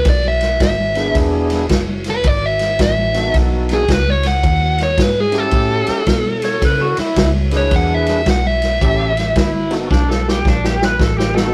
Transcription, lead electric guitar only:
0.09 0.25 D5 loud
0.28 0.61 E5 medium
0.63 1.15 E5 loud
2.10 2.27 B4 medium
2.27 2.46 D5 medium
2.46 2.80 E5 medium
2.82 3.34 E5 loud
3.74 3.92 G#4 medium
3.92 4.10 B4 medium
4.10 4.26 C#5 medium
4.27 4.79 F#5 medium
4.83 5.02 C#5 medium
5.02 5.20 B4 medium
5.20 5.38 G#4 medium
5.38 6.96 A4 loud
7.57 7.73 C#5 loud
7.76 7.94 F#5 medium
7.94 8.28 E5 medium
8.30 8.47 F#5 medium
8.47 9.52 E5 medium

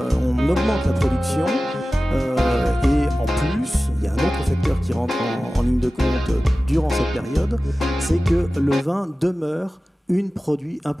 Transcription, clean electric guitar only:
0.56 0.80 G#3 medium
0.56 0.80 C4 loud
0.56 0.80 F4 medium
1.47 1.71 G#3 medium
1.47 1.71 C4 medium
1.47 1.71 F4 medium
1.75 muted clean electric guitar stroke medium
2.38 2.61 G#3 medium
2.38 2.61 D#4 medium
2.38 2.62 F4 medium
2.66 muted clean electric guitar stroke medium
3.28 3.52 G#3 medium
3.28 3.52 D#4 medium
3.28 3.52 F4 medium
4.18 4.42 G#3 medium
4.18 4.42 C4 medium
4.18 4.42 F4 medium
5.09 5.33 G#3 medium
5.09 5.33 C4 medium
5.09 5.33 F4 loud
5.99 6.23 G#3 medium
5.99 6.23 D#4 medium
5.99 6.24 F4 medium
6.28 muted clean electric guitar stroke soft
6.90 7.14 G#3 medium
6.90 7.14 D#4 medium
6.90 7.15 F4 medium
7.81 8.05 G#3 medium
7.81 8.05 C4 medium
7.81 8.05 F4 medium
8.72 8.83 G#3 medium
8.72 8.83 C4 medium
8.72 8.83 F4 medium

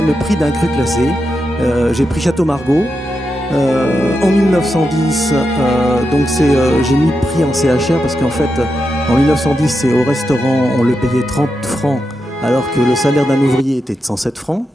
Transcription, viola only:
0.08 1.19 A#4 soft
1.27 1.70 D#5 soft
1.69 2.12 B4 soft
2.10 2.51 A#4 soft
2.52 3.71 C5 soft
3.69 4.87 G#4 medium
4.86 5.97 A#4 medium
5.95 7.10 F#4 medium
7.08 8.32 G#4 medium
8.33 8.77 A#4 medium
8.75 9.19 D#5 medium
9.18 9.64 C#5 soft
9.62 10.89 B4 soft
10.97 11.44 D#5 soft
11.42 11.87 C#5 soft
11.85 12.25 B4 soft
12.25 13.32 E3 medium
13.46 13.60 E3 medium

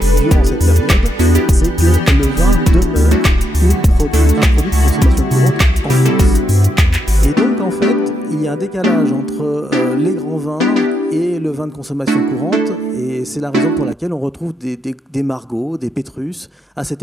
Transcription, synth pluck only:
0.00 0.12 B3 medium
0.00 0.12 D4 medium
0.00 0.12 G4 medium
0.00 0.12 A4 loud
0.31 1.00 B3 medium
0.31 1.00 D4 medium
0.31 1.00 E4 medium
0.31 1.00 G4 medium
1.19 1.31 B3 medium
1.19 1.31 D4 medium
1.19 1.31 E4 medium
1.19 1.32 F#4 loud
1.35 2.26 B3 medium
1.35 2.26 D4 medium
1.35 2.26 E4 medium
1.35 2.26 G4 loud
2.66 3.01 A3 medium
2.66 3.01 D4 medium
2.66 3.01 E4 medium
2.66 3.01 F#4 loud
3.11 3.90 A3 medium
3.11 3.91 D4 medium
3.11 3.91 E4 medium
3.11 3.91 F#4 medium
4.13 4.82 A3 medium
4.13 4.82 D4 medium
4.13 4.82 E4 medium
4.13 4.82 A4 medium
5.01 5.70 G3 medium
5.01 5.71 C4 medium
5.01 5.71 E4 medium
5.01 5.71 G4 loud
5.90 6.02 G3 medium
5.90 6.02 C4 medium
5.90 6.02 E4 medium
5.90 6.02 G4 medium
6.05 6.18 G3 medium
6.05 6.19 C4 medium
6.05 6.19 E4 medium
6.05 6.19 A4 loud
6.19 7.14 G3 loud
6.19 7.14 B3 medium
6.19 7.14 D4 medium
6.19 7.14 F#4 loud
7.37 7.71 A3 medium
7.37 7.71 B3 medium
7.37 7.71 D4 medium
7.37 7.72 G4 loud
7.82 8.61 A3 medium
7.82 8.61 B3 medium
7.82 8.61 D4 medium
7.82 8.61 G4 loud
8.84 9.53 A3 medium
8.84 9.53 B3 medium
8.84 9.53 D4 medium
8.84 9.53 G4 loud
9.72 10.41 B3 medium
9.72 10.41 D4 medium
9.72 10.41 E4 medium
9.72 10.41 G4 loud
10.60 10.72 B3 medium
10.60 10.73 D4 medium
10.60 10.73 E4 medium
10.60 10.73 G4 loud
10.76 11.67 B3 medium
10.76 11.67 D4 medium
10.76 11.67 E4 medium
10.76 11.67 G4 loud
12.07 12.42 A3 medium
12.07 12.42 D4 medium
12.07 12.42 E4 medium
12.07 12.42 F#4 loud
12.52 13.32 A3 medium
12.52 13.32 D4 medium
12.52 13.32 E4 medium
12.52 13.32 A4 loud
13.54 13.93 A3 medium
13.54 13.93 D4 medium
13.54 13.93 E4 medium
13.54 13.93 F#4 loud

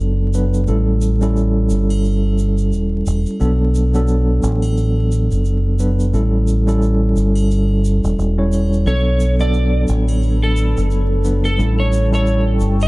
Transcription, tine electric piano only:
0.00 0.30 F#3 medium
0.00 0.30 B3 medium
0.00 0.31 D4 medium
0.00 0.31 A4 loud
0.34 0.65 F#3 medium
0.34 0.65 B3 medium
0.34 0.65 D4 medium
0.34 0.65 B4 medium
0.67 1.17 G3 medium
0.67 1.17 C#4 medium
0.67 1.17 E4 medium
0.67 1.17 A4 medium
1.21 3.37 G3 medium
1.21 3.37 C#4 medium
1.21 3.38 E4 medium
1.21 3.38 A4 medium
3.40 3.89 F#3 medium
3.40 3.90 B3 medium
3.40 3.90 D4 medium
3.40 3.90 A4 loud
3.94 5.76 F#3 medium
3.94 5.76 B3 medium
3.94 5.76 D4 medium
3.94 5.76 A4 medium
5.79 6.10 F#3 medium
5.79 6.10 B3 medium
5.79 6.10 D4 medium
5.79 6.10 B4 medium
6.13 6.63 G3 medium
6.13 6.63 C#4 medium
6.13 6.63 E4 medium
6.13 6.63 A4 medium
6.67 8.34 G3 medium
6.67 8.34 C#4 medium
6.67 8.34 E4 medium
6.67 8.34 A4 loud
8.38 8.83 G3 medium
8.38 8.83 C#4 medium
8.38 8.83 E4 medium
8.38 8.83 C#5 medium
8.86 9.35 F#3 medium
8.86 9.35 B3 medium
8.86 9.36 D4 medium
8.86 9.36 A4 loud
9.40 11.21 F#3 medium
9.40 11.21 B3 medium
9.40 11.22 D4 medium
9.40 11.22 A4 medium
11.24 11.55 F#3 medium
11.24 11.55 B3 medium
11.24 11.55 D4 medium
11.24 11.56 B4 medium
11.57 12.07 G3 medium
11.57 12.08 C#4 medium
11.57 12.08 E4 medium
11.57 12.08 A4 medium
12.11 12.87 G3 medium
12.11 12.87 C#4 medium
12.11 12.87 E4 medium
12.11 12.87 A4 loud

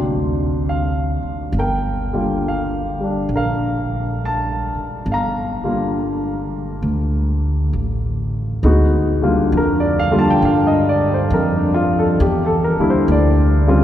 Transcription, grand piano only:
0.00 1.53 C3 soft
0.00 1.53 F#3 soft
0.00 1.54 A#3 soft
0.00 1.55 D4 soft
0.00 0.32 C6 medium
0.69 1.58 F5 medium
1.59 3.28 A#4 soft
1.59 2.41 G5 medium
2.13 5.07 D3 soft
2.13 2.99 G3 soft
2.13 5.07 A#3 soft
2.13 5.08 F4 soft
2.48 3.29 F5 medium
3.00 5.06 G3 soft
3.00 5.08 D4 soft
3.36 5.05 A#4 medium
3.36 4.24 F5 medium
4.25 5.06 A5 medium
5.12 6.82 F5 medium
5.12 6.83 A#5 medium
5.63 8.63 D3 soft
5.63 8.63 G3 soft
5.63 8.64 A#3 soft
5.63 8.64 F4 soft
8.64 9.17 G#3 medium
8.64 9.17 B3 medium
8.64 9.17 D#4 medium
8.64 9.18 F#4 medium
9.22 10.00 D3 medium
9.22 10.00 G3 medium
9.22 10.01 A#3 medium
9.22 10.01 F4 medium
9.57 9.84 A#4 medium
9.80 10.10 D5 medium
9.99 10.06 F5 medium
10.11 10.39 D3 medium
10.11 10.39 G3 medium
10.11 10.39 A#3 medium
10.11 10.39 F4 medium
10.19 10.35 A5 medium
10.30 10.41 G5 medium
10.45 10.72 F5 medium
10.67 10.98 D#5 medium
10.89 11.10 D5 medium
11.14 11.30 C5 medium
11.34 11.61 A#4 medium
11.57 11.87 D4 soft
11.74 11.97 F4 medium
11.99 12.17 A4 medium
12.21 12.49 G4 medium
12.46 12.76 A4 medium
12.64 12.86 A#4 medium
12.79 13.62 D3 medium
12.79 13.62 G3 medium
12.79 13.62 A#3 soft
12.79 13.62 E4 medium
12.90 13.07 C5 medium
13.12 13.84 D5 medium
13.67 13.84 C#3 medium
13.67 13.84 G3 medium
13.67 13.84 C4 medium
13.67 13.84 F4 medium

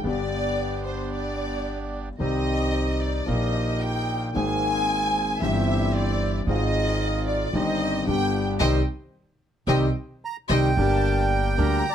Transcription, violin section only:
0.06 0.81 D5 medium
0.86 1.10 C5 medium
1.14 1.94 D5 medium
2.20 2.97 D#5 medium
3.00 3.27 D5 medium
3.26 3.81 D#5 medium
3.81 4.22 G5 loud
4.35 5.38 G#5 loud
5.42 5.95 E5 loud
5.95 6.34 D5 loud
6.48 7.23 D#5 loud
7.27 7.54 D5 medium
7.56 8.08 D#5 loud
8.08 8.45 G5 loud
8.60 8.77 C5 loud
8.60 8.77 D#5 loud
8.60 8.77 G5 loud
9.68 9.85 C5 medium
9.68 9.85 D#5 medium
9.68 9.85 G5 medium
10.49 10.67 C5 medium
10.49 10.67 D#5 medium
10.49 10.67 G5 medium
10.77 11.27 A5 medium
11.31 11.56 G5 medium
11.58 11.95 A#5 loud

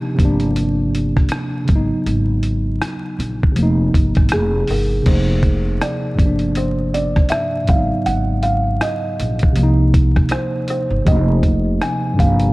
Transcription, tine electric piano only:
0.00 0.13 C3 medium
0.00 0.16 F3 medium
0.00 0.20 A#3 medium
0.00 0.21 D4 medium
0.00 0.21 D#4 medium
0.00 0.20 G4 medium
0.14 1.63 C3 medium
0.14 1.65 F3 medium
0.21 1.67 A#3 medium
0.21 1.69 D4 medium
1.65 3.51 C#3 medium
1.65 3.52 F#3 medium
1.72 1.78 A#3 soft
1.72 3.56 D#4 medium
1.78 3.57 B3 medium
3.52 5.01 C3 medium
3.52 5.03 F3 medium
3.59 5.04 A#3 medium
3.59 5.06 D#4 medium
5.03 6.16 C3 medium
5.03 6.18 F3 medium
5.03 6.19 A#3 medium
5.09 6.20 D#4 medium
6.15 7.64 G2 medium
6.15 7.65 C3 medium
6.20 7.66 F3 medium
6.20 7.68 A#3 medium
6.26 7.69 D4 medium
7.65 9.50 G#2 medium
7.65 9.52 C#3 medium
7.70 9.53 F#3 medium
7.70 9.55 B3 medium
7.75 9.56 D#4 medium
9.53 11.01 C3 medium
9.53 11.03 F3 medium
9.59 11.05 A#3 medium
9.59 11.07 D#4 medium
11.05 12.16 C3 medium
11.05 12.18 F3 medium
11.05 12.20 A#3 medium
11.10 11.16 D4 medium
11.17 12.24 D#4 medium
12.14 12.53 G2 medium
12.14 12.53 C3 medium
12.19 12.53 F3 medium
12.19 12.53 A#3 medium
12.25 12.53 D4 medium

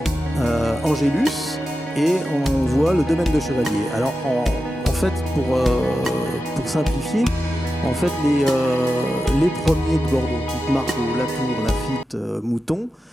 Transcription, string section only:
0.00 2.42 C#5 medium
0.00 2.43 F#5 medium
0.04 2.43 D#4 medium
0.04 4.82 A#4 medium
2.46 4.84 D#4 medium
2.46 7.23 B4 medium
2.46 4.84 G#5 medium
4.87 7.25 E3 medium
4.87 7.25 D#5 medium
4.87 7.25 G#5 medium
7.27 12.03 G#4 medium
7.27 12.03 D#5 medium
7.27 9.66 G#5 medium
7.27 9.65 B5 medium
9.66 12.03 F#5 medium
9.66 12.03 B5 medium

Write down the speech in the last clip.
Angélus, et on voit le domaine de Chevalier. Alors, en, fait, pour, pour simplifier, en fait, les, les premiers de Bordeaux, type Margot, Latour, Lafitte, Mouton,